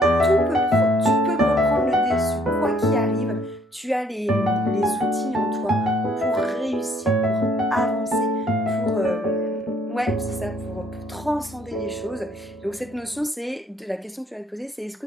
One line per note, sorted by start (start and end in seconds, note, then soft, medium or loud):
0.02 0.36 E2 medium
0.02 0.20 D5 loud
0.20 0.41 E5 medium
0.38 0.62 B3 soft
0.38 0.62 D4 soft
0.38 0.62 G#4 medium
0.55 0.72 F#5 medium
0.72 1.05 A2 medium
0.72 1.06 E5 medium
1.05 1.31 A3 soft
1.05 1.31 C#4 soft
1.05 1.31 A4 soft
1.05 1.40 A5 medium
1.39 1.74 D2 medium
1.39 1.57 D5 medium
1.57 1.89 E5 medium
1.76 2.01 B3 soft
1.76 2.01 D4 soft
1.76 2.01 F#4 soft
1.93 2.10 F#5 medium
2.10 2.45 E2 medium
2.10 2.32 E5 medium
2.46 2.72 G#3 soft
2.46 2.73 D4 soft
2.46 2.73 E4 soft
2.46 2.64 B4 medium
2.65 2.83 G#4 medium
2.82 3.34 A2 medium
2.82 3.41 C#4 soft
2.82 3.41 E4 soft
2.82 3.52 A4 medium
4.29 4.63 A2 soft
4.29 4.46 D5 medium
4.46 4.81 F#5 medium
4.66 4.90 A3 soft
4.66 4.90 D4 soft
4.66 4.91 F#4 soft
4.83 5.00 G#5 medium
5.01 5.25 A3 soft
5.01 5.26 D4 soft
5.01 5.26 F#4 soft
5.01 5.31 F#5 medium
5.35 5.60 A3 soft
5.35 5.60 D4 soft
5.35 5.60 F#4 soft
5.35 5.65 A5 medium
5.69 6.02 A2 soft
5.69 5.86 G#5 medium
5.86 6.17 F#5 medium
6.04 6.28 B3 soft
6.04 6.29 E4 soft
6.04 6.29 G#4 soft
6.21 6.38 E5 medium
6.37 6.62 B3 soft
6.37 6.62 E4 soft
6.37 6.62 G#4 soft
6.37 7.06 D5 medium
6.72 6.97 B3 soft
6.72 6.97 E4 soft
6.72 6.97 G#4 soft
7.06 7.40 A2 soft
7.06 7.23 C#5 medium
7.23 7.58 E5 medium
7.42 7.66 A3 soft
7.42 7.67 C#4 soft
7.42 7.67 A4 soft
7.59 7.76 F#5 medium
7.75 8.02 A3 soft
7.75 8.02 C#4 soft
7.75 8.02 A4 soft
7.75 8.11 E5 medium
8.11 8.38 A3 soft
8.11 8.38 C#4 soft
8.11 8.39 A4 soft
8.11 8.44 A5 medium
8.47 8.85 A2 soft
8.47 8.66 F5 medium
8.66 8.89 E5 medium
8.86 9.14 A3 soft
8.86 9.14 D4 soft
8.86 9.14 A4 soft
9.05 9.25 D5 medium
9.24 9.55 A3 soft
9.24 9.55 D4 soft
9.24 9.55 A4 soft
9.24 10.05 C#5 soft
9.67 9.96 A3 soft
9.67 9.96 D4 soft
9.67 9.97 A4 soft
10.07 13.06 A1 soft
10.07 13.06 E2 soft
10.07 11.73 C#5 soft
11.71 13.28 E4 soft
11.71 13.28 A4 soft
11.71 13.28 C#5 soft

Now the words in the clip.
tout peut tu peux reprendre le dessus, quoi qu'il arrive, tu as les outils en toi pour réussir, pour avancer, pour euh, ouais c'est ça pour, pour transcender les choses. Donc cette notion c'est de la question que tu vas te poser c'est est-ce que